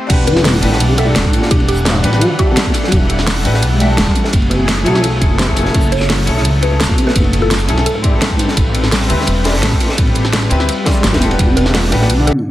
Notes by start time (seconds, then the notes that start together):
0.07 E1 E3 G3 D4 F#4 G4 F#5, kick, closed hi-hat, ride, crash
0.13 B4
0.27 B4, closed hi-hat, ride
0.36 snare
0.45 snare, closed hi-hat, open hi-hat
0.54 snare
0.61 A1 D4 F#4 G4 B4, closed hi-hat, ride
0.70 D4 F#4 G4 B4, snare
0.80 B1, closed hi-hat, ride
0.97 D4 F#4 G4 A4 E5, closed hi-hat, ride
1.04 D4 F#4 G4
1.10 A4
1.16 E1, snare, closed hi-hat, ride
1.25 kick, snare
1.33 open hi-hat, ride
1.42 snare
1.51 E1 G4, kick, closed hi-hat, ride
1.60 ride
1.68 G4, closed hi-hat, ride
1.85 snare, closed hi-hat, ride
1.95 snare
2.03 A1 D4 F#4 G4 B4, closed hi-hat, ride
2.12 D4 F#4 G4 B4, snare
2.21 E4, closed hi-hat, ride
2.38 D4 F#4 G4 E5, kick, closed hi-hat, ride
2.45 D4 G4 F#5
2.51 A4
2.56 snare, closed hi-hat, ride
2.66 kick
2.74 snare, open hi-hat, ride
2.84 snare
2.92 E1, kick, closed hi-hat, ride
3.09 closed hi-hat, ride
3.19 snare
3.27 snare, closed hi-hat, open hi-hat
3.36 snare
3.44 A1 D4 F#4 G4 B4, closed hi-hat, ride
3.53 D4 F#4 G4 B4, snare
3.62 B1, closed hi-hat, ride
3.79 D4 F#4 G4 E5, closed hi-hat, ride
3.86 D4 F#4 G4
3.92 A4
3.98 E1, snare, closed hi-hat, ride
4.07 kick, snare
4.15 open hi-hat, ride
4.24 snare
4.33 F#1 F#3 A3 E4 G#4, kick, closed hi-hat, ride
4.42 ride
4.51 closed hi-hat, ride
4.68 snare, closed hi-hat, ride
4.78 snare
4.85 B1 C#4 E4 G#4 A4, closed hi-hat, ride
4.94 C#4 E4 G#4 A4, snare
5.04 closed hi-hat, ride
5.20 F#1 C#4 E4 G#4 A4, kick, closed hi-hat, ride
5.39 snare, closed hi-hat, ride
5.47 C#4 E4 G#4 A4, kick
5.55 F#1 C#4 E4 G#4 A4, snare, open hi-hat, ride
5.63 C#4 E4 G#4, snare
5.69 A4
5.74 F#1, kick, closed hi-hat, ride
5.92 C#5, closed hi-hat, ride
6.01 snare
6.10 snare, closed hi-hat, open hi-hat
6.18 snare
6.26 B1 C#4 E4 G#4 A4, closed hi-hat, ride
6.35 C#4 E4 G#4 A4, snare
6.45 C#2, closed hi-hat, ride
6.61 C#4 E4 G#4 A4 B4, closed hi-hat, ride
6.69 C#4 E4 G#4
6.75 A4
6.80 F#1, snare, closed hi-hat, ride
6.89 kick, snare
6.98 open hi-hat, ride
7.07 B4, snare
7.16 F#1, kick, closed hi-hat, ride
7.24 ride
7.33 closed hi-hat, ride
7.42 A4
7.51 snare, closed hi-hat, ride
7.60 snare
7.67 B1 C#4 E4 G#4 A4, closed hi-hat, ride
7.76 C#4 E4 G#4 A4, snare
7.86 G3 C4 A4 B4, closed hi-hat, ride
7.95 A4
8.02 C4 E4 G4 D5, kick, closed hi-hat, ride
8.10 C4 E4 G4
8.16 A4
8.22 snare, closed hi-hat, ride
8.31 kick
8.39 snare, open hi-hat, ride
8.48 snare
8.57 A1, kick, closed hi-hat, ride
8.75 closed hi-hat, ride
8.83 snare
8.92 snare, closed hi-hat, open hi-hat
9.01 snare
9.08 D2 C4 E4 G4 B4, closed hi-hat, ride
9.17 C4 E4 G4 B4, snare
9.27 E1, closed hi-hat, ride
9.44 C4 E4 G4 D5, snare, closed hi-hat, open hi-hat
9.51 C4 E4 G4, snare, open hi-hat
9.57 A4
9.63 A1, snare, closed hi-hat, ride
9.72 kick, snare
9.80 open hi-hat, ride
9.89 snare
9.98 A1, kick, closed hi-hat, ride
10.07 ride
10.15 closed hi-hat, ride
10.25 snare
10.33 snare, closed hi-hat, ride
10.42 snare
10.50 D2 C4 E4 G4 B4, closed hi-hat, ride
10.58 C4 E4 G4 B4, snare
10.69 closed hi-hat, ride
10.85 C4 E4 G4 D5, kick, snare, closed hi-hat, ride
11.04 G1, snare, closed hi-hat, ride
11.11 C4 E4 G4 B4, kick, snare, ride
11.20 E1 C4 E4 G4 A4, snare, open hi-hat
11.28 D4 F#4 G4, ride
11.34 B4
11.39 E1 E3 D4 F#5, kick, closed hi-hat, ride
11.57 B4, closed hi-hat, ride
11.66 snare
11.74 snare, closed hi-hat, open hi-hat
11.84 snare
11.91 A1 D4 F#4 G4 B4, closed hi-hat, ride
12.00 D4 F#4 G4 B4, snare
12.10 B1, closed hi-hat, ride
12.26 D4 F#4 G4 A4 E5, closed hi-hat, ride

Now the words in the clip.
а можно заработать на 102 по чуть-чуть. И большой вопрос еще вот в абсолюте, где государство больше денег получит. Очень большой вопрос. Особенно принимая во внимание,